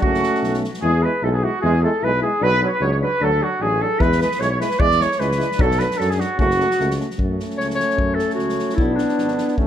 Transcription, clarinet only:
0.04 0.59 F#4 medium
0.83 1.07 G#4 medium
1.05 1.26 B4 medium
1.24 1.32 A4 medium
1.32 1.46 G#4 medium
1.32 1.36 A4 soft
1.45 1.63 F#4 medium
1.65 1.82 G#4 medium
1.84 2.05 A4 medium
2.04 2.23 B4 medium
2.24 2.44 G#4 medium
2.43 2.62 B4 loud
2.63 2.67 B4 medium
2.63 2.72 C#5 medium
2.71 2.83 B4 medium
2.81 2.92 C#5 medium
2.92 2.96 C#5 medium
3.02 3.23 B4 medium
3.22 3.43 A4 loud
3.42 3.64 F#4 medium
3.62 3.82 G#4 medium
3.81 4.00 A4 medium
3.99 4.19 B4 loud
4.20 4.40 B4 medium
4.39 4.50 C#5 medium
4.50 4.59 C#5 medium
4.61 4.81 B4 medium
4.80 5.02 D5 loud
5.01 5.21 C#5 medium
5.19 5.63 B4 medium
5.61 5.83 A4 loud
5.82 6.01 B4 medium
6.00 6.14 A4 medium
6.13 6.22 G#4 medium
6.21 6.40 F#4 medium
6.42 6.96 F#4 medium
7.57 7.67 C#5 medium
7.75 8.16 C#5 medium
8.14 8.34 A4 medium
8.35 8.74 F#4 medium
8.75 8.96 E4 medium
8.95 9.57 D4 medium

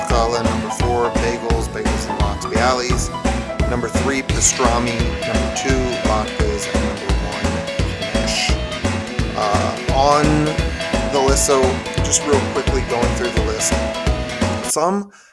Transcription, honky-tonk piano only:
0.00 0.10 G#5 loud
0.09 0.64 A3 medium
0.09 0.65 C#4 medium
0.09 0.65 E4 medium
0.09 0.32 E5 loud
0.09 0.33 G#5 loud
0.34 0.45 C#5 medium
0.34 0.46 A5 medium
0.47 0.67 C#5 medium
0.47 0.68 A5 loud
0.70 0.80 G5 medium
0.70 0.81 B5 medium
0.82 1.02 G5 medium
0.82 1.03 B5 loud
1.03 1.14 A3 medium
1.03 1.14 C#4 soft
1.03 1.14 E4 medium
1.03 1.69 C#5 loud
1.03 1.71 A5 loud
2.07 2.86 A3 medium
2.07 2.86 C#4 medium
2.07 2.86 D#4 medium
2.07 2.21 A5 loud
2.22 2.43 B5 loud
2.41 2.42 C#6 medium
2.45 2.90 D6 loud
2.90 3.44 G#3 medium
2.90 3.44 B3 medium
2.90 3.45 E4 medium
2.90 3.13 D6 loud
3.14 3.25 B5 loud
3.27 3.48 G5 loud
3.49 3.60 E5 loud
3.62 3.95 E5 loud
9.88 10.02 B4 loud
9.88 10.02 E5 loud
9.88 10.03 G#5 loud
10.11 10.18 B4 medium
10.11 10.19 E5 medium
10.11 10.19 G#5 medium
10.23 10.37 B4 loud
10.23 10.37 E5 loud
10.23 10.38 G#5 loud
10.46 10.53 B4 medium
10.46 10.54 E5 medium
10.46 10.54 G#5 medium
10.58 10.72 B4 medium
10.58 10.72 E5 medium
10.58 10.72 G#5 medium
10.81 10.88 B4 medium
10.81 10.89 E5 medium
10.81 10.89 G#5 medium
10.93 11.06 B4 loud
10.93 11.07 E5 medium
10.93 11.07 G#5 loud
11.15 11.23 B4 medium
11.15 11.23 E5 medium
11.15 11.24 B5 medium
11.27 11.41 C#5 loud
11.27 11.41 E5 loud
11.27 11.42 A5 loud
11.50 11.58 C#5 medium
11.50 11.58 E5 medium
11.50 11.59 A5 loud
11.63 11.76 C#5 medium
11.63 11.77 E5 medium
11.63 11.77 A5 loud
11.85 11.92 C#5 medium
11.85 11.93 E5 medium
11.85 11.93 A5 medium
11.97 12.11 C#5 medium
11.97 12.11 E5 medium
11.97 12.12 A5 medium
12.19 12.27 C#5 medium
12.19 12.27 E5 medium
12.19 12.28 A5 medium
12.32 12.46 C#5 loud
12.32 12.46 E5 loud
12.32 12.46 A5 loud
12.54 12.62 C#5 loud
12.54 12.62 E5 loud
12.54 12.63 B5 loud
12.66 12.80 B4 loud
12.66 12.81 E5 loud
12.66 12.81 G#5 loud
12.88 12.96 B4 medium
12.88 12.97 E5 medium
12.88 12.97 B5 loud
13.01 13.15 B4 loud
13.01 13.15 E5 medium
13.01 13.16 G#5 loud
13.23 13.31 B4 medium
13.23 13.31 E5 medium
13.23 13.32 G#5 medium
13.35 13.50 B4 medium
13.35 13.50 E5 medium
13.35 13.50 G#5 medium
13.58 13.66 B4 medium
13.58 13.67 E5 medium
13.58 13.67 G#5 medium
13.71 13.85 B4 loud
13.71 13.85 E5 loud
13.71 13.86 G#5 loud
13.94 14.01 B4 medium
13.94 14.02 E5 medium
13.94 14.02 B5 medium
14.06 14.20 B4 loud
14.06 14.20 D#5 medium
14.06 14.21 F#5 loud
14.29 14.36 B4 medium
14.29 14.37 D#5 medium
14.29 14.37 F#5 medium
14.41 14.55 B4 loud
14.41 14.55 D#5 medium
14.41 14.56 G#5 loud
14.63 14.71 B4 loud
14.63 14.71 D#5 medium
14.63 14.71 F#5 loud

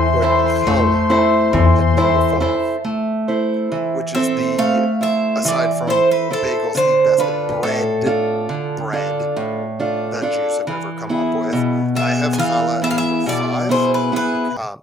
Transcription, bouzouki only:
0.00 2.37 A5 medium
4.15 4.54 E5 medium
4.59 5.02 F5 medium
5.03 5.42 E5 medium
5.48 5.91 D5 medium
5.90 6.09 C5 medium
6.11 6.30 B4 medium
6.33 6.72 A4 medium
6.77 7.16 C5 medium
7.20 7.63 B4 medium
7.63 8.88 A4 medium
11.96 12.30 E5 medium
12.33 12.39 G#5 medium
12.39 12.79 F5 medium
12.84 12.90 E5 medium
12.91 12.97 F5 medium
12.98 13.27 E5 medium
13.29 13.68 D5 medium
13.71 13.90 C5 medium
13.94 14.13 B4 medium
14.16 14.57 B4 medium

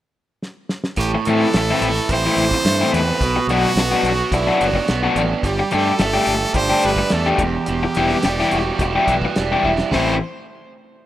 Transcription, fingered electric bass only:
0.98 1.15 A1 medium
1.27 1.44 A2 medium
1.54 1.71 A1 medium
1.82 1.99 A1 medium
2.09 2.26 A1 medium
2.37 2.54 A1 medium
2.65 2.82 G2 medium
2.94 3.10 E2 medium
3.20 3.38 B1 medium
3.47 3.65 B1 medium
3.76 3.93 B1 medium
4.03 4.21 B1 medium
4.31 4.49 B1 medium
4.61 4.78 F#1 medium
4.90 5.06 B1 medium
5.16 5.33 A1 medium
5.43 5.61 G1 medium
5.74 5.90 G2 medium
6.00 6.17 G1 medium
6.27 6.44 G1 medium
6.54 6.71 G1 medium
6.85 7.02 G1 medium
7.13 7.30 E2 medium
7.38 7.56 E1 medium
7.68 7.85 E1 medium
7.97 8.14 E1 medium
8.25 8.42 E1 medium
8.53 8.70 E1 medium
8.79 8.96 E1 medium
9.07 9.25 B1 medium
9.37 9.54 E1 medium
9.64 9.81 E1 medium
9.94 10.20 A1 medium

